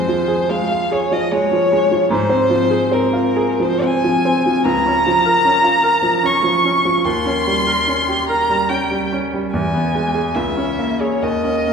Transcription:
Already playing: F2 G#3 C5
0.08 F3
0.28 G#4
0.50 G#3 F5
0.72 F4
0.91 G#4 C#5
1.11 F3 D#5
1.32 G#3 C#5
1.52 F3
1.72 G#3
1.91 F3
2.10 G#2 C5
2.30 C4
2.50 F3
2.70 G#4
2.92 C4 A#4
3.13 F4
3.36 G#4
3.60 F3 C5
3.82 C4 G#5
4.04 F3
4.25 C4
4.46 F3
4.65 C#2 A#5
4.86 C#4
5.07 F3
5.26 A#4
5.45 C#4
5.64 F4
5.83 A#4
6.02 F3
6.23 C#4 C#6
6.43 F3
6.64 C#4
6.85 F3
7.05 D#2 C6
7.25 C#4
7.47 G3
7.67 A#4
7.87 C#4
8.08 G4
8.29 A#4 A#5
8.49 G3
8.69 C#4 G5
8.91 G3
9.12 C#4
9.33 G3
9.53 E2 G#5
9.74 B3
9.95 G#3
10.15 G#4
10.35 C#2 E5
10.57 C#4
10.79 A#3
11.01 G#4 C#5
11.22 D#2 D#5
11.44 C#4
11.68 A#3

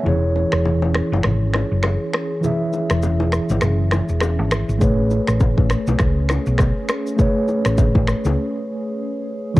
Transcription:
Already playing: C#4
0.03 E1 E3 E4 G#4, low conga
0.08 C#5
0.36 low bongo
0.52 E1, finger snap, cross-stick
0.65 high bongo, low conga
0.82 low bongo
0.95 finger snap, cross-stick
1.12 F#1, high bongo, low bongo
1.23 G#1, finger snap, cross-stick, low conga
1.54 finger snap, cross-stick, low bongo
1.72 F#1
1.83 finger snap, cross-stick, high bongo
2.13 finger snap, cross-stick
2.41 E3 E4 G#4, low conga, shaker
2.46 E5
2.73 low bongo, shaker
2.90 E1, finger snap, cross-stick, shaker
3.02 high bongo, low conga, shaker
3.20 low bongo
3.32 finger snap, cross-stick, shaker
3.49 G#1, high bongo, low bongo, shaker
3.61 F#1, finger snap, cross-stick, low conga, shaker
3.91 finger snap, cross-stick, low bongo, shaker
4.09 E1, shaker
4.20 finger snap, cross-stick, high bongo, shaker
4.39 G#1
4.51 finger snap, cross-stick, shaker
4.69 G#1, shaker
4.79 A1 A3 C#4 G#4 B4, kick, low conga, shaker
4.84 C#5
5.10 low bongo, shaker
5.27 A1, finger snap, cross-stick, shaker
5.40 kick, high bongo, low conga, shaker
5.58 kick, low bongo
5.70 finger snap, cross-stick, shaker
5.87 B1, high bongo, low bongo, shaker
5.99 C#2, finger snap, kick, cross-stick, low conga, shaker
6.29 finger snap, cross-stick, low bongo, shaker
6.46 B1, shaker
6.58 finger snap, kick, cross-stick, high bongo, shaker
6.89 finger snap, cross-stick, shaker
7.07 shaker
7.16 A3 G#4 B4, kick, low conga, shaker
7.21 C#5
7.48 low bongo, shaker
7.65 A1, finger snap, cross-stick, shaker
7.78 kick, high bongo, low conga, shaker
7.95 kick, low bongo
8.08 finger snap, cross-stick, shaker
8.25 C#2, high bongo, low bongo, shaker
9.54 E3 E4

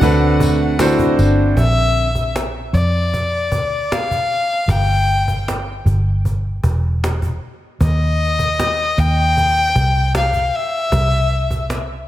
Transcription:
Already playing: D3 D4 F#4 A4 C5 D5 F#5
0.01 D2 D3 A3 C4 D4 F#4 A4 B4, cajon bass, tambourine
0.40 cajon bass, tambourine
0.79 D3 A3 C4 D4 E4 F#4 A4 C5, cajon slap, tambourine
0.99 cajon bass
1.17 G1 D4, tambourine
1.57 A#1 E5, cajon bass
2.15 cajon bass
2.36 cajon slap
2.73 F2 D5, cajon bass
3.14 cajon bass
3.52 D2, cajon bass
3.92 F5, cajon slap
4.11 cajon bass
4.68 G1 G5, cajon bass
5.28 cajon bass
5.48 cajon slap
5.85 G1, cajon bass
6.25 cajon bass
6.64 E1, cajon bass
7.04 cajon slap
7.22 cajon bass
7.81 D#2 D#5, cajon bass
8.39 cajon bass
8.60 cajon slap
8.98 D#2 G5, cajon bass
9.37 cajon bass
9.75 C2, cajon bass
10.15 F5, cajon slap
10.33 cajon bass
10.55 E5
10.92 C2, cajon bass
11.51 cajon bass
11.70 cajon slap

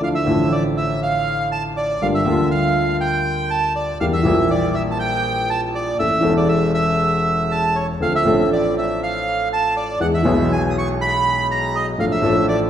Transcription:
0.01 D2 D3 F3 A3 E4 F5
0.15 E5
0.25 A1 A2 D3 F3 A3
0.29 E3
0.52 D5
0.77 E5
1.03 F5
1.52 A5
1.77 D5
2.02 G1 G2 D3 G3 A#3 F4 F5
2.15 E5
2.25 D2 D3 G3 A#3 F4
2.51 F5
3.00 G5
3.50 A5
3.76 D5
4.00 E2 E3 G3 A#3 G4 F5
4.13 E5
4.23 A#1 A#2 E3 G3 A#3
4.28 G4
4.50 D5
4.75 E5
4.91 A5
4.99 G5
5.50 A5
5.75 D5
5.99 A1 A2 E3 A3 C#4 A4 E5
6.21 E1 E2 E3 A3 C#4 A4
6.37 D5
6.48 E5
6.74 E5
7.51 A5
7.75 C#5
8.00 D2 D3 F3 C4 D4 A4 F5
8.15 E5
8.23 A1 A2 F3 C4 D4
8.27 A4
8.53 D5
8.78 E5
9.03 F5
9.53 A5
9.77 D5
10.00 E2 E3 G#3 B3 G#4 F#5
10.14 E5
10.23 B1 B2 E3 G#3 B3
10.27 G#4
10.52 G#5
10.70 D#6
10.78 C#6
11.01 B5
11.51 A#5
11.75 D#5
11.98 A1 A2 F3 A3 D4 A4 F5
12.12 E5
12.22 A1 A2 F3 A3 D4
12.26 A4
12.48 D5

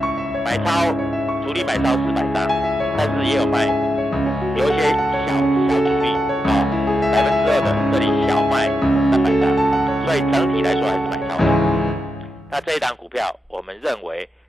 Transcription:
Already playing: C#2 C#4 E4 C#5 E5
0.03 C#6
0.18 E5
0.34 C#5
0.50 G#2
0.67 C#4
0.81 E4
0.99 C#5
1.13 E5
1.29 C#6
1.44 E5
1.59 C#5
1.75 C#2
1.89 C#4
2.04 E4
2.20 G#4
2.34 E5
2.49 G#5
2.64 E5
2.80 C#5
2.95 G#2
3.08 C#4
3.24 E4
3.40 G#4
3.54 E5
3.68 G#5
3.83 E5
3.98 C#5
4.12 C#2
4.26 C#4
4.41 F#4
4.55 A4
4.70 F#5
4.84 A5
4.99 F#5
5.14 C#5
5.28 C#3
5.41 C#4
5.56 F#4
5.71 A4
5.86 F#5
6.00 A5
6.15 F#5
6.29 C#5
6.45 C#2
6.58 C#4
6.72 E4
6.87 G#4
7.02 E5
7.17 G#5
7.32 E5
7.47 C#5
7.62 G#2
7.77 C#4
7.92 E4
8.07 G#4
8.22 E5
8.36 G#5
8.51 E5
8.66 C#5
8.82 C#2
8.95 C#4
9.12 F#4
9.27 A4
9.41 F#5
9.57 A5
9.73 F#5
9.88 C#5
10.04 C#3
10.20 C#4
10.37 F#4
10.53 A4
10.70 F#5
10.88 A5
11.06 F#5
11.22 C#5
11.39 C#2 G#2 E3 G#3 C#4 E4

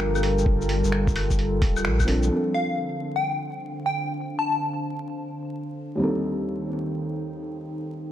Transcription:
Already playing: G1 F3 G3 A#3 D4 F4 G4 A4 A#4 G5
0.00 finger snap
0.15 claves, shaker
0.23 open hi-hat
0.38 shaker
0.46 G1, kick
0.61 shaker
0.69 open hi-hat
0.84 G1, shaker
0.92 finger snap
1.07 kick, shaker
1.16 open hi-hat, claves
1.30 kick, shaker
1.39 open hi-hat
1.62 D1, kick, open hi-hat
1.76 claves, shaker
1.85 A#1, finger snap
2.00 kick, claves, shaker
2.05 F3 C4 D4, open hi-hat
2.09 A4
2.23 F3, shaker
2.30 D3 C4 D4
2.35 A4
2.48 D4 C5
2.54 F5
3.16 G5
3.33 F5
3.86 G5
4.39 A5
5.95 D#2 G3 C4
6.00 D#3 D#4 A4
6.17 G5
6.26 D#4

